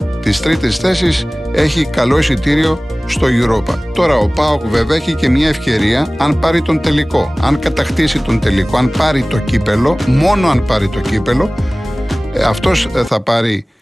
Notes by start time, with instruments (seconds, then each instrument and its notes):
Already playing: analog synth pad A#4
0.00 analog synth bass A#1, grand piano F3 A#3 D4 A#4, analog synth pad D5 F5 D6, analog polysynth D5, kick, closed hi-hat
0.13 analog synth bass A#1, closed hi-hat
0.26 analog synth bass A#1, closed hi-hat
0.40 analog synth bass A#1, grand piano F3 A#3 D4 A#4, analog polysynth C5, closed hi-hat
0.53 analog synth bass A#2, kick, snare, closed hi-hat
0.66 analog synth bass A#1, closed hi-hat
0.79 analog synth bass A#1, grand piano F3 A#3 D4 A#4, analog polysynth D5, closed hi-hat
0.92 analog synth bass A#1, closed hi-hat
1.05 analog synth bass A#1, analog polysynth D5, kick, closed hi-hat
1.19 analog synth bass A#2, grand piano F3 A#3 D4 A#4, closed hi-hat
1.32 analog synth bass G#1, closed hi-hat
1.45 analog synth bass A#1, closed hi-hat
1.58 analog synth bass A#1, grand piano F3 A#3 D4 A#4, analog polysynth C5, kick, snare, closed hi-hat
1.71 analog synth bass A#1, closed hi-hat
1.84 analog synth bass A#1, grand piano F3 A#3 D4 D5, analog polysynth A#4, closed hi-hat
1.97 analog synth bass A#1, closed hi-hat
2.11 analog synth bass A#1, grand piano F3 A#3 D4 A#4, analog polysynth C5, analog synth pad C6, kick, closed hi-hat
2.24 analog synth bass A#1, closed hi-hat
2.37 analog synth bass A#1, closed hi-hat
2.50 analog synth bass A#1, grand piano F3 A#3 D4 A#4, analog polysynth A#4, closed hi-hat
2.63 analog synth bass A#2, kick, snare, closed hi-hat
2.76 analog synth bass A#1, closed hi-hat
2.89 analog synth bass A#1, grand piano F3 A#3 D4 A#4, analog polysynth C5, closed hi-hat
3.03 analog synth bass A#1, closed hi-hat
3.16 analog synth bass A#1, analog polysynth C5, kick, closed hi-hat
3.29 analog synth bass A#2, grand piano F3 A#3 D4 A#4, closed hi-hat
3.42 analog synth bass G#1, closed hi-hat
3.55 analog synth bass A#1, closed hi-hat
3.68 analog synth bass A#1, grand piano F3 A#3 D4 A#4, analog polysynth A#4, kick, snare, closed hi-hat
3.81 analog synth bass A#1, closed hi-hat
3.95 analog synth bass A#1, grand piano F3 A#3 D4 D5, analog polysynth G#4, closed hi-hat
4.08 analog synth bass A#1, closed hi-hat
4.21 analog synth bass D#2, grand piano F3 A#3 D#4 A#4, analog polysynth A#4, analog synth pad D#5 D#6, kick, closed hi-hat
4.34 analog synth bass D#2, closed hi-hat
4.47 analog synth bass D#2, closed hi-hat
4.61 analog synth bass D#2, grand piano F3 A#3 D#4 A#4, analog polysynth G#4, closed hi-hat
4.74 analog synth bass D#1, kick, snare, closed hi-hat
4.87 analog synth bass D#2, closed hi-hat
5.00 analog synth bass D#2, grand piano F3 A#3 D#4 A#4, analog polysynth A#4, closed hi-hat
5.14 analog synth bass D#2, closed hi-hat
5.26 analog synth bass D#2, analog polysynth A#4, kick, closed hi-hat
5.40 analog synth bass D#1, grand piano F3 A#3 D#4 A#4, closed hi-hat
5.53 analog synth bass A#1, closed hi-hat
5.66 analog synth bass D#2, closed hi-hat
5.79 analog synth bass D#2, grand piano F3 A#3 D#4 A#4, analog polysynth G#4, kick, snare, closed hi-hat
5.92 analog synth bass D#2, closed hi-hat
6.05 analog synth bass D#2, grand piano F3 A#3 D#4 D#5, analog polysynth G4, closed hi-hat
6.19 analog synth bass D#2, closed hi-hat
6.32 analog synth bass D#2, grand piano F3 A#3 D#4 A#4, analog polysynth F4, kick, closed hi-hat
6.45 analog synth bass D#2, closed hi-hat
6.58 analog synth bass D#2, closed hi-hat
6.71 analog synth bass D#2, grand piano F3 A#3 D#4 A#4, analog polysynth D#4, closed hi-hat
6.84 analog synth bass D#1, kick, snare, closed hi-hat
6.98 analog synth bass D#2, closed hi-hat
7.11 analog synth bass D#2, grand piano F3 A#3 D#4 A#4, analog polysynth F4, closed hi-hat
7.24 analog synth bass D#2, closed hi-hat
7.37 analog synth bass D#2, analog polysynth D#4, kick, snare, closed hi-hat
7.50 analog synth bass D#1, grand piano F3 A#3 D#4 A#4, snare, closed hi-hat
7.63 analog synth bass A#1, snare, closed hi-hat
7.76 analog synth bass D#2, grand piano F3 A#3 D#4 A#4, snare, closed hi-hat
7.89 analog synth bass D#2, analog polysynth C4, kick, snare, closed hi-hat
8.03 analog synth bass D#1, closed hi-hat
8.16 analog synth bass D#1, grand piano F3 A#3 D#4 C5, analog polysynth A#3, snare, closed hi-hat
8.29 analog synth bass A#1, snare, closed hi-hat
8.42 analog synth bass G#1, synth arpeggio sound C3, analog synth pad G#3 C5 D#5 C6, grand piano G#3 C4 D#4 C5, analog polysynth C5, kick, closed hi-hat, crash
8.55 analog synth bass G#1, synth arpeggio sound G#3, closed hi-hat
8.68 analog synth bass G#1, synth arpeggio sound C3, open hi-hat
8.82 analog synth bass G#1, grand piano G#3 C4 D#4 C5, synth arpeggio sound C4, analog polysynth A#4, closed hi-hat
8.95 analog synth bass G#2, synth arpeggio sound C3, kick, snare, clap, closed hi-hat
9.08 analog synth bass G#1, synth arpeggio sound D#4, closed hi-hat
9.21 analog synth bass G#1, synth arpeggio sound C3, grand piano G#3 C4 D#4 C5, analog polysynth C5, clap, open hi-hat
9.34 analog synth bass G#1, synth arpeggio sound G#3, closed hi-hat
9.47 analog synth bass G#1, synth arpeggio sound C3, analog polysynth C5, kick, closed hi-hat
9.61 analog synth bass G#2, synth arpeggio sound G#3, grand piano G#3 C4 D#4 C5, closed hi-hat
9.74 analog synth bass D#1, synth arpeggio sound C3, open hi-hat
9.87 analog synth bass G#1, grand piano G#3 C4 D#4 C5, synth arpeggio sound C4, closed hi-hat
10.00 analog synth bass D#2, synth arpeggio sound C3, analog polysynth A#4, kick, snare, clap, closed hi-hat
10.13 analog synth bass G#1, synth arpeggio sound D#4, closed hi-hat
10.27 analog synth bass G#1, synth arpeggio sound C3, grand piano G#3 C4 D#4 D#5, analog polysynth G#4, open hi-hat
10.40 analog synth bass G#1, synth arpeggio sound G#3, closed hi-hat
10.53 analog synth bass G#1, synth arpeggio sound C3, grand piano G#3 C4 D#4 C5, analog polysynth G#4, analog synth pad F5, kick, closed hi-hat
10.66 analog synth bass G#1, synth arpeggio sound G#3, closed hi-hat
10.79 analog synth bass G#1, synth arpeggio sound C3, open hi-hat
10.92 analog synth bass G#1, grand piano G#3 C4 D#4 C5, synth arpeggio sound C4, analog polysynth G4, closed hi-hat
11.05 analog synth bass G#2, synth arpeggio sound C3, kick, snare, clap, closed hi-hat
11.19 analog synth bass G#1, synth arpeggio sound D#4, closed hi-hat
11.32 analog synth bass G#1, synth arpeggio sound C3, grand piano G#3 C4 D#4 C5, analog polysynth G#4, open hi-hat
11.45 analog synth bass G#1, synth arpeggio sound G#3, closed hi-hat
11.58 analog synth bass G#1, synth arpeggio sound C3, analog polysynth G#4, kick, closed hi-hat
11.71 analog synth bass G#2, synth arpeggio sound G#3, grand piano G#3 C4 D#4 C5, closed hi-hat
11.84 analog synth bass D#1, synth arpeggio sound C3, open hi-hat
11.97 analog synth bass G#1, grand piano G#3 C4 D#4 C5, synth arpeggio sound C4, closed hi-hat
12.11 analog synth bass D#2, synth arpeggio sound C3, analog polysynth G4, kick, snare, clap, closed hi-hat
12.24 analog synth bass G#1, synth arpeggio sound D#4, closed hi-hat
12.37 analog synth bass G#1, synth arpeggio sound C3, grand piano G#3 C4 D#4 D#5, analog polysynth F4, open hi-hat
12.50 analog synth bass G#1, synth arpeggio sound G#3, closed hi-hat
12.63 analog synth bass A#1, synth arpeggio sound C3, grand piano A#3 C4 F4 C5, analog polysynth A#4, analog synth pad A#4, kick, closed hi-hat
12.76 analog synth bass A#1, synth arpeggio sound A#3, closed hi-hat
12.89 analog synth bass A#1, synth arpeggio sound C3, open hi-hat
13.03 analog synth bass A#1, grand piano A#3 C4 F4 C5, synth arpeggio sound C4, analog polysynth G#4, closed hi-hat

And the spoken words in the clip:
της τρίτης θέσης έχει καλό εισιτήριο στο Europa. Τώρα ο Πάοκ βέβαια έχει και μια ευκαιρία αν πάρει τον τελικό. Αν κατακτήσει τον τελικό, αν πάρει το κύπελο, μόνο αν πάρει το κύπελο, ε, αυτός ε, θα πάρει